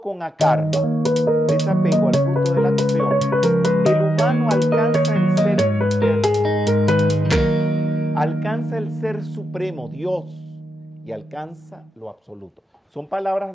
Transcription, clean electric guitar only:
0, 0, Header, 1, 2, 480
1, 0, Start_track
1, 0, Key_signature, -6, "minor"
1, 0, Tempo, 431655
1, 455, Time_signature, 4, 2, 24, 8
1, 14734, End_track
2, 0, Start_track
2, 0, Title_t, "Clean electric guitar"
2, 0, Program_c, 0, 27
2, 450, Note_on_c, 0, 51, 88
2, 928, Note_on_c, 0, 58, 82
2, 1414, Note_on_c, 0, 75, 99
2, 1637, Note_off_c, 0, 51, 0
2, 1650, Note_on_c, 0, 51, 74
2, 1894, Note_on_c, 0, 54, 84
2, 2118, Note_off_c, 0, 58, 0
2, 2132, Note_on_c, 0, 58, 75
2, 2369, Note_off_c, 0, 51, 0
2, 2373, Note_off_c, 0, 58, 0
2, 2374, Note_off_c, 0, 54, 0
2, 2374, Note_off_c, 0, 75, 0
2, 2374, Note_on_c, 0, 49, 93
2, 2848, Note_on_c, 0, 56, 81
2, 3333, Note_on_c, 0, 73, 101
2, 3554, Note_off_c, 0, 49, 0
2, 3568, Note_on_c, 0, 49, 75
2, 3814, Note_on_c, 0, 53, 85
2, 4045, Note_off_c, 0, 56, 0
2, 4058, Note_on_c, 0, 56, 80
2, 4288, Note_off_c, 0, 53, 0
2, 4291, Note_off_c, 0, 49, 0
2, 4292, Note_on_c, 0, 51, 93
2, 4294, Note_off_c, 0, 73, 0
2, 4296, Note_off_c, 0, 56, 0
2, 4772, Note_on_c, 0, 58, 82
2, 5250, Note_on_c, 0, 75, 92
2, 5479, Note_off_c, 0, 51, 0
2, 5493, Note_on_c, 0, 51, 74
2, 5735, Note_on_c, 0, 54, 87
2, 5959, Note_off_c, 0, 58, 0
2, 5972, Note_on_c, 0, 58, 77
2, 6208, Note_off_c, 0, 51, 0
2, 6212, Note_off_c, 0, 75, 0
2, 6212, Note_on_c, 0, 44, 87
2, 6213, Note_off_c, 0, 58, 0
2, 6215, Note_off_c, 0, 54, 0
2, 6693, Note_on_c, 0, 56, 82
2, 7171, Note_on_c, 0, 63, 96
2, 7402, Note_off_c, 0, 44, 0
2, 7415, Note_on_c, 0, 44, 79
2, 7651, Note_on_c, 0, 51, 91
2, 7880, Note_off_c, 0, 56, 0
2, 7894, Note_on_c, 0, 56, 75
2, 8054, Note_off_c, 0, 51, 0
2, 8067, Note_on_c, 0, 51, 81
2, 8108, Note_off_c, 0, 56, 0
2, 8112, Note_on_c, 0, 54, 75
2, 8133, Note_off_c, 0, 63, 0
2, 8135, Note_off_c, 0, 44, 0
2, 8157, Note_on_c, 0, 58, 76
2, 8201, Note_on_c, 0, 63, 91
2, 13205, Note_off_c, 0, 51, 0
2, 13250, Note_off_c, 0, 54, 0
2, 13295, Note_off_c, 0, 58, 0
2, 13339, Note_off_c, 0, 63, 0
2, 14734, End_track
0, 0, End_of_file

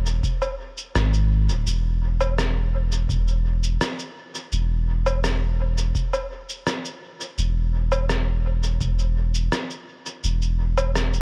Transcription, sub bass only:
0, 0, Header, 1, 2, 480
1, 0, Start_track
1, 0, Tempo, 714286
1, 1119, Time_signature, 4, 2, 24, 8
1, 7533, End_track
2, 0, Start_track
2, 0, Title_t, "Sub bass"
2, 0, Program_c, 0, 38
2, 0, Note_on_c, 0, 28, 102
2, 135, Note_off_c, 0, 28, 0
2, 639, Note_on_c, 0, 32, 87
2, 1000, Note_on_c, 0, 26, 85
2, 1010, Note_off_c, 0, 32, 0
2, 1105, Note_off_c, 0, 26, 0
2, 1118, Note_on_c, 0, 28, 101
2, 2056, Note_off_c, 0, 28, 0
2, 2078, Note_on_c, 0, 28, 86
2, 2536, Note_off_c, 0, 28, 0
2, 3039, Note_on_c, 0, 28, 100
2, 3976, Note_off_c, 0, 28, 0
2, 4959, Note_on_c, 0, 28, 102
2, 5896, Note_off_c, 0, 28, 0
2, 5918, Note_on_c, 0, 28, 87
2, 6375, Note_off_c, 0, 28, 0
2, 6880, Note_on_c, 0, 28, 101
2, 7533, Note_off_c, 0, 28, 0
2, 7533, End_track
0, 0, End_of_file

